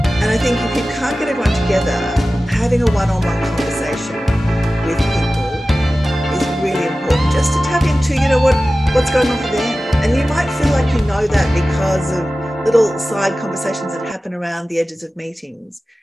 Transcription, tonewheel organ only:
X:1
M:4/4
L:1/16
Q:"Swing 16ths" 1/4=85
K:Dm
V:1 name="Tonewheel organ"
[CDF_A] z [CDFA]3 z [CDFA]6 z4 | z2 [^CEGA] z [CEGA]2 z [CEGA] z [CEGA]4- [CEGA] z2 | [CEFA] z [CDFA]3 z [CDFA]6 z4 | z2 [CEFA] z [CEFA]2 z [CEFA] z [CEFA]4- [CEFA] z2 |
[CEFA]16 |]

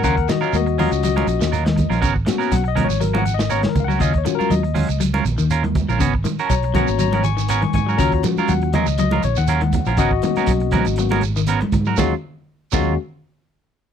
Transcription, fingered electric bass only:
X:1
M:4/4
L:1/16
Q:"Swing 16ths" 1/4=121
K:Ebm
V:1 name="Fingered electric bass" clef=bass
E,,2 z2 E,,3 D,,3 B,,, E,,4 B,,, | A,,,2 z2 C,,3 A,,,6- A,,, D,,2 | E,,2 z2 E,,3 D,,3 B,,, E,,4 B,,, | A,,,2 z2 C,,3 A,,,6- A,,, A,,2 |
E,,2 z2 E,,3 D,,3 B,,, E,,4 B,,, | A,,,2 z2 C,,3 A,,,6- A,,, A,,2 | E,, z4 z E,,2 z8 |]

